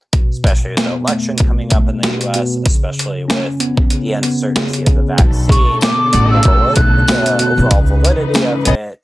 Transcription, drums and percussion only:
0.13 kick loud
0.13 closed hi-hat loud
0.44 kick medium
0.44 closed hi-hat medium
0.77 snare loud
0.77 snare medium
0.77 closed hi-hat loud
1.08 closed hi-hat medium
1.38 kick medium
1.38 closed hi-hat medium
1.70 kick medium
1.70 closed hi-hat medium
2.03 snare loud
2.03 snare medium
2.03 closed hi-hat medium
2.21 closed hi-hat medium
2.34 closed hi-hat medium
2.66 kick loud
2.66 closed hi-hat loud
2.99 closed hi-hat medium
3.30 snare loud
3.30 snare medium
3.30 closed hi-hat loud
3.60 closed hi-hat medium
3.77 kick medium
3.90 closed hi-hat medium
4.23 closed hi-hat medium
4.56 snare loud
4.56 snare medium
4.56 closed hi-hat medium
4.73 closed hi-hat medium
4.86 kick medium
4.86 closed hi-hat medium
5.18 kick loud
5.18 closed hi-hat loud
5.49 kick loud
5.49 closed hi-hat medium
5.81 snare loud
5.81 snare medium
5.81 closed hi-hat loud
5.81 tambourine medium
6.13 closed hi-hat medium
6.43 kick medium
6.43 closed hi-hat medium
6.76 kick medium
6.76 closed hi-hat medium
7.08 snare loud
7.08 snare medium
7.08 closed hi-hat medium
7.08 tambourine medium
7.26 closed hi-hat medium
7.39 closed hi-hat medium
7.71 kick loud
7.71 closed hi-hat loud
8.05 closed hi-hat medium
8.34 snare loud
8.34 closed hi-hat loud
8.34 tambourine medium
8.65 closed hi-hat medium

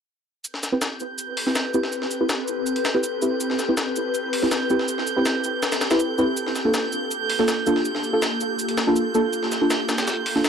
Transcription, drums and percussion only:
0.45 shaker medium
0.54 snare soft
0.63 snare medium
0.63 shaker medium
0.82 snare loud
0.82 shaker medium
1.00 shaker medium
1.18 shaker medium
1.37 open hi-hat medium
1.47 snare soft
1.55 snare loud
1.55 shaker medium
1.74 shaker medium
1.83 snare soft
1.92 shaker medium
2.02 snare soft
2.11 shaker medium
2.29 snare loud
2.29 shaker medium
2.48 shaker medium
2.66 shaker medium
2.76 closed hi-hat soft
2.85 snare loud
2.85 shaker medium
3.03 shaker medium
3.22 shaker medium
3.40 shaker medium
3.50 snare soft
3.59 snare medium
3.59 shaker medium
3.77 snare loud
3.77 shaker medium
3.96 shaker medium
4.14 shaker medium
4.33 open hi-hat medium
4.42 snare soft
4.51 snare loud
4.51 shaker medium
4.70 shaker medium
4.79 snare soft
4.88 shaker medium
4.98 snare soft
5.07 shaker medium
5.25 snare loud
5.25 shaker medium
5.44 shaker medium
5.63 snare loud
5.63 shaker medium
5.72 snare medium
5.72 shaker medium
5.81 snare loud
5.81 shaker medium
5.91 snare loud
5.91 shaker medium
6.00 shaker medium
6.18 shaker medium
6.37 shaker medium
6.46 snare soft
6.55 snare medium
6.55 shaker medium
6.74 snare loud
6.74 shaker medium
6.92 shaker medium
7.11 shaker medium
7.30 open hi-hat medium
7.39 snare soft
7.48 snare loud
7.48 shaker medium
7.67 shaker medium
7.76 snare soft
7.85 shaker medium
7.95 snare soft
8.04 shaker medium
8.22 snare loud
8.22 shaker medium
8.41 shaker medium
8.59 shaker medium
8.69 closed hi-hat soft
8.78 snare loud
8.78 shaker medium
8.96 shaker medium
9.15 shaker medium
9.33 shaker medium
9.43 snare soft
9.52 snare medium
9.52 shaker medium
9.70 snare loud
9.70 shaker medium
9.89 snare loud
9.89 shaker medium
9.98 snare loud
9.98 shaker medium
10.07 snare loud
10.07 shaker medium
10.26 open hi-hat medium
10.35 snare soft
10.44 snare loud
10.44 shaker medium

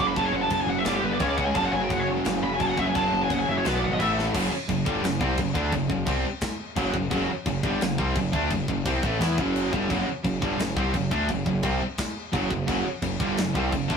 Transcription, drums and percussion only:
0.16 kick loud
0.16 crash medium
0.50 kick medium
0.50 crash medium
0.85 snare loud
0.85 crash medium
1.20 kick medium
1.20 crash medium
1.38 kick medium
1.55 kick loud
1.55 crash medium
1.90 kick medium
1.90 crash medium
2.25 snare loud
2.25 crash medium
2.60 kick medium
2.60 crash medium
2.77 kick medium
2.95 kick loud
2.95 crash medium
3.30 kick loud
3.30 crash medium
3.65 snare loud
3.65 crash medium
4.00 kick medium
4.00 crash medium
4.19 snare medium
4.35 kick loud
4.35 crash loud
4.35 crash medium
4.69 kick loud
4.69 crash medium
4.86 kick loud
5.04 snare loud
5.04 crash medium
5.21 kick loud
5.37 kick loud
5.37 crash medium
5.55 kick loud
5.72 kick loud
5.72 crash medium
5.90 kick medium
6.06 kick loud
6.06 crash medium
6.41 kick loud
6.41 snare loud
6.41 crash medium
6.76 kick loud
6.76 crash medium
6.94 kick medium
7.11 kick loud
7.11 crash medium
7.46 kick loud
7.46 crash medium
7.63 kick loud
7.81 snare loud
7.81 crash medium
7.98 kick loud
8.15 kick medium
8.15 crash medium
8.33 kick loud
8.50 kick medium
8.50 crash medium
8.68 kick medium
8.85 kick loud
8.85 crash medium
9.03 kick loud
9.21 snare loud
9.21 crash medium
9.38 kick loud
9.56 crash medium
9.73 kick loud
9.90 kick loud
9.90 crash medium
10.25 kick medium
10.25 crash medium
10.42 kick loud
10.59 snare loud
10.59 crash medium
10.77 kick loud
10.94 kick medium
10.94 crash medium
11.11 kick loud
11.29 kick loud
11.29 crash medium
11.46 kick medium
11.63 kick loud
11.63 crash medium
11.98 kick loud
11.98 snare loud
11.98 crash medium
12.33 kick loud
12.33 crash medium
12.51 kick loud
12.68 kick loud
12.68 crash medium
13.02 kick loud
13.02 crash medium
13.20 kick loud
13.37 snare loud
13.37 crash medium
13.55 kick loud
13.72 kick medium
13.72 crash medium
13.90 kick loud

